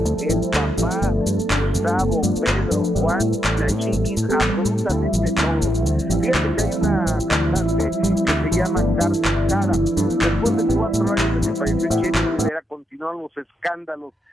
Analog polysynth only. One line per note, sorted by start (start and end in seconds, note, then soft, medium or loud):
0.00 0.27 F3 medium
0.00 0.27 G3 medium
0.00 0.27 C4 medium
0.00 0.27 E4 medium
0.29 0.75 F3 medium
0.29 0.75 G3 medium
0.29 0.75 C4 medium
0.29 0.75 E4 medium
0.77 0.99 F3 medium
0.77 0.99 G3 medium
0.77 0.99 C4 medium
0.77 0.99 E4 medium
1.01 2.20 F3 medium
1.01 2.20 A3 medium
1.01 2.21 B3 medium
1.01 2.21 D4 medium
2.22 2.68 F3 medium
2.22 2.68 A3 medium
2.22 2.68 B3 medium
2.22 2.69 D4 medium
2.71 2.92 F3 medium
2.71 2.93 A3 medium
2.71 2.93 B3 medium
2.71 2.93 D4 medium
2.95 4.13 G3 medium
2.95 4.14 B3 medium
2.95 4.14 C4 medium
2.95 4.14 E4 medium
4.29 4.86 G3 medium
4.29 4.86 B3 medium
4.29 4.87 C4 medium
4.29 4.87 A4 medium
4.89 6.07 F3 medium
4.89 6.07 G3 medium
4.89 6.08 C4 medium
4.89 6.08 E4 medium
6.10 6.55 F3 medium
6.10 6.56 G3 medium
6.10 6.56 C4 medium
6.10 6.56 E4 medium
6.58 6.79 F3 medium
6.58 6.80 G3 medium
6.58 6.80 C4 medium
6.58 6.80 E4 medium
6.81 8.00 F3 medium
6.81 8.00 G3 medium
6.81 8.01 C4 medium
6.81 8.01 E4 medium
8.02 8.49 F3 medium
8.02 8.49 G3 medium
8.02 8.49 C4 medium
8.02 8.49 E4 medium
8.51 8.73 F3 medium
8.51 8.73 G3 medium
8.51 8.73 C4 medium
8.51 8.73 E4 medium
8.75 9.94 F3 medium
8.75 9.94 A3 medium
8.75 9.94 B3 medium
8.75 9.94 D4 medium
9.97 10.42 F3 medium
9.97 10.43 A3 medium
9.97 10.43 B3 medium
9.97 10.43 D4 medium
10.45 10.67 F3 medium
10.45 10.67 A3 medium
10.45 10.67 B3 medium
10.45 10.67 D4 medium
10.69 11.87 G3 medium
10.69 11.88 B3 medium
10.69 11.88 C4 medium
10.69 11.88 E4 medium
11.90 12.36 G3 medium
11.90 12.36 B3 medium
11.90 12.36 C4 medium
11.90 12.36 E4 medium
12.39 12.49 G3 medium
12.39 12.49 B3 medium
12.39 12.49 C4 medium
12.39 12.49 E4 medium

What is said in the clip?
el papá Gustavo, Pedro, Juan, la chiquis, absolutamente todos. Fíjate que hay una cantante que se llama Carmen Jara. Después de cuatro años de que falleció Jenny Rivera, continuaron los escándalos